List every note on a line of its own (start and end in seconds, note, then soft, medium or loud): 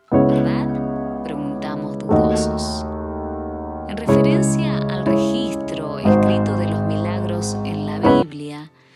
0.11 2.07 C#2 soft
0.11 2.07 C#3 soft
0.11 2.07 B3 soft
0.11 2.07 E4 soft
0.11 2.08 C#5 soft
2.09 4.05 D#2 soft
2.09 4.05 D#3 soft
2.09 4.04 A3 soft
2.09 4.05 F#4 soft
2.09 4.06 D#5 soft
4.07 6.02 C#2 soft
4.07 6.03 C#3 soft
4.07 5.05 G#3 soft
4.07 5.05 E4 soft
4.07 5.06 C#5 medium
5.06 6.02 G#3 soft
5.06 6.06 E4 soft
5.06 6.07 C#5 soft
6.03 8.00 G#1 soft
6.03 8.00 G#2 soft
6.03 7.99 G#3 soft
6.03 8.00 F#4 soft
6.03 8.01 C5 soft
8.03 8.22 C#2 soft
8.03 8.22 C#3 soft
8.03 8.22 B3 soft
8.03 8.06 E4 soft
8.03 8.22 B4 medium
8.03 8.22 C#5 soft
8.07 8.22 E4 soft